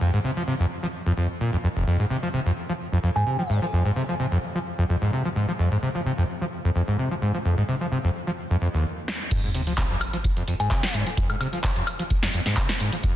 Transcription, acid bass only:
0.01 F2
0.13 G#2
0.24 C3
0.37 F3
0.48 C3
0.60 F2
0.83 F3
1.06 F2
1.17 F2
1.41 A#2
1.53 F2
1.64 F2
1.76 F1
1.87 F2
1.99 G#2
2.10 C3
2.23 F3
2.34 C3
2.46 F2
2.69 F3
2.93 F2
3.03 F2
3.16 G#2
3.27 C3
3.39 F3
3.50 G#2
3.62 F3
3.73 F2
3.85 G#2
3.96 C3
4.09 F3
4.20 C3
4.32 F2
4.55 F3
4.78 F2
4.89 F2
5.02 G#2
5.13 C3
5.25 F3
5.36 G#2
5.49 F3
5.59 F2
5.72 G#2
5.83 C3
5.95 F3
6.06 C3
6.18 F2
6.41 F3
6.65 F2
6.76 F2
6.88 G#2
6.99 C3
7.11 F3
7.22 G#2
7.34 F3
7.45 F2
7.58 G#2
7.69 C3
7.81 F3
7.92 C3
8.04 F2
8.27 F3
8.51 F2
8.61 F2
8.74 D#2
9.31 F2
9.44 G#2
9.55 C3
9.67 F3
9.78 C3
9.90 F2
10.13 F3
10.37 F2
10.48 F2
10.60 G#2
10.71 C3
10.83 F3
10.94 G#2
11.06 F3
11.17 F2
11.30 G#2
11.40 C3
11.53 F3
11.64 C3
11.76 F2
11.99 F3
12.23 F2
12.34 F2
12.46 G#2
12.69 F3
12.80 G#2
12.93 F3
13.04 F2

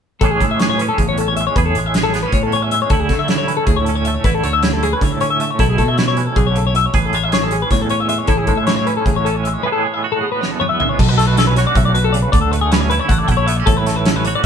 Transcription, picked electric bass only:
0.22 A1
0.40 A2
0.98 A1
1.56 E2
1.76 A1
2.33 A2
2.90 D2
3.09 D3
3.67 D2
4.25 A1
4.44 D2
5.01 D3
5.59 B1
5.78 B2
6.36 B1
6.94 A1
7.13 A1
7.71 A2
8.28 A1
8.48 A2
9.06 A1
10.99 B1
11.75 B1
12.33 D2
13.09 A1
13.29 A#1
13.67 A1

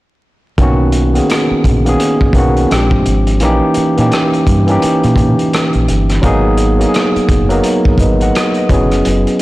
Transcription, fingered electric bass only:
0.59 B1
1.51 muted fingered electric bass stroke
1.65 A#1
2.22 muted fingered electric bass stroke
2.34 B1
2.72 A#1
3.07 G#1
3.42 A#1
3.77 muted fingered electric bass stroke
3.99 A#2
4.48 G2
4.84 muted fingered electric bass stroke
5.04 A#2
5.75 A#1
5.90 G1
6.24 G#1
7.16 muted fingered electric bass stroke
7.30 F#1
7.86 muted fingered electric bass stroke
7.99 G#1
8.70 F#1
9.07 F#1

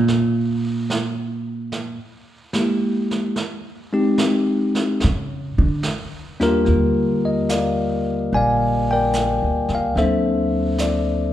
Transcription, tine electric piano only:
2.53 G#3 A#3 E4 G4
3.92 G#3 C4 D#4 G4
6.40 D#2 G3 A#3 D4 F4 A#4
6.45 F4 G4
6.64 D3 G3 A#3
6.69 F4
7.25 D#5
7.50 A#4 D5 F5
8.34 D5 F5 G#5
8.91 A#4 D5 G5
9.75 F5
9.95 F#3 A#3 C4 A4 C5 E5
10.01 D4
10.80 D5

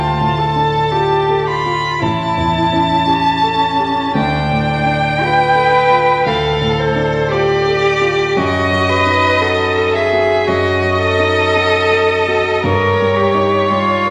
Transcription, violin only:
Already playing: A5
1.48 B5
2.02 A5
4.16 G5
6.26 F5
6.79 C5
7.32 D5
8.36 D#5
9.95 E5
10.48 D#5
12.65 C#5

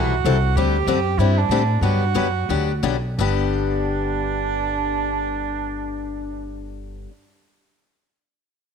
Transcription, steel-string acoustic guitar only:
Already playing: C3 E3 G3 C4 E4 A4
0.25 C3 E3 G3 C4 E4 A4
0.57 D3 G3 C4 D4 G4
0.87 D3 G3 C4 D4 G4
1.19 D3 G3 C4 D4 G4
1.51 D3 G3 C4 D4 G4
1.82 D3 F#3 B3 D4 G4
2.14 D3 F#3 B3 D4 G4
2.49 D3 F#3 B3 D4 G4
2.83 D3 F#3 B3 D4 G4
3.19 G2 D3 B3 D4 G4

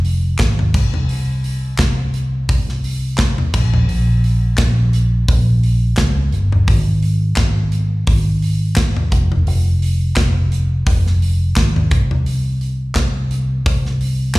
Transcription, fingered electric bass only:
Already playing: F1
0.40 G#1
0.74 C2
1.79 C2
2.49 C2
3.54 A#1
3.88 A#1
4.58 A#1
5.28 A#1
5.98 C#2
6.33 G1
6.68 G#1
7.37 G#1
8.07 G#1
9.12 F1
9.47 F1
10.16 F1
10.87 F1
11.57 G#1
11.91 C2
12.96 C2
13.66 C2

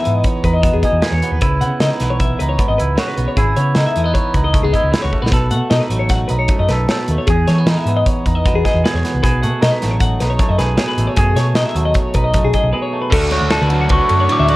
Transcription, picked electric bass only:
0.07 G#2
0.44 E2
0.74 E2
0.92 E2
1.12 E2
1.31 D#2
1.41 C#2
1.61 C#3
1.80 C#3
2.01 B1
2.40 C#2
2.69 G#1
2.81 C#2
3.18 B1
3.37 G#1
3.57 C#3
3.76 C#3
3.96 E2
4.35 C#2
4.64 C#2
4.84 C#2
5.04 C#2
5.23 A#1
5.32 B1
5.51 B2
5.71 B2
5.90 A1
6.30 B1
6.59 F#2
6.69 B1
7.08 D#2
7.28 E2
7.48 E3
7.66 E3
7.85 G#2
8.25 E2
8.54 E2
8.74 E2
8.94 E2
9.14 C2
9.23 B1
9.44 B2
9.63 B2
9.84 A1
10.21 B1
10.50 F#2
10.59 B1
10.98 A1
11.17 F#2
11.35 B2
11.55 B2
11.75 D#2
12.15 B1
12.44 B1
12.63 B1
13.13 D2
13.42 D2
13.62 D2
13.89 C#2
14.10 F#2
14.39 D2

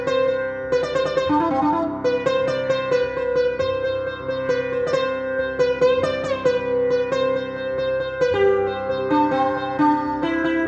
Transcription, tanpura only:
Already playing: C2 G2 C3
0.05 C3
0.63 C2
1.25 G2
1.83 C3
2.41 C3
3.01 C2
3.60 G2
4.20 C3
4.78 C3
5.38 C2
5.97 G2
6.55 C3
7.13 C3
7.72 C2
8.30 G2
8.90 C3
9.48 C3
10.06 C2

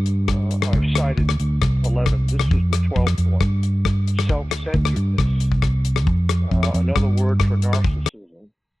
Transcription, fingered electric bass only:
Already playing: G2
0.73 D2
1.18 D2
1.40 D2
1.62 C2
2.51 F2
2.96 F2
3.18 F2
3.41 G2
4.29 D2
4.74 D2
4.96 G2
5.18 C2
6.07 F2
6.51 F2
6.74 F2
6.96 G2
7.85 D2

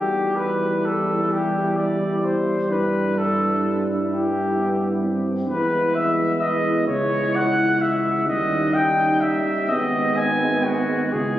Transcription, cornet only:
Already playing: G4
0.36 B4
0.85 A4
1.32 G4
1.77 D5
2.25 C5
2.71 B4
3.18 A4
4.11 G4
5.49 B4
5.95 E5
6.40 D#5
6.87 C#5
7.36 F#5
7.82 E5
8.28 D#5
8.74 G5
9.21 E5
9.69 D#5
10.16 G#5
10.64 F#4
11.13 G#4

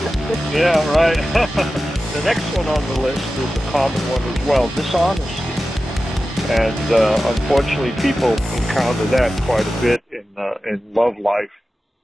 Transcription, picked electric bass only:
0.14 D2
0.34 D2
0.54 D2
0.74 D2
0.94 D2
1.15 D2
1.54 D2
1.75 D2
1.96 A1
2.15 A1
2.35 A1
2.56 A1
2.75 A1
3.15 A1
3.36 A1
3.56 A1
3.74 A1
3.93 A1
4.16 A1
4.36 A1
4.77 A1
4.96 D#2
5.17 E1
5.36 E1
5.56 E1
5.76 E1
5.96 E1
6.37 E1
6.57 D2
6.77 D2
6.97 D2
7.16 D2
7.37 D2
7.57 D2
7.97 D2
8.16 D2
8.38 A1
8.57 A1
8.78 A1
9.18 F#2
9.37 E1
9.57 A1

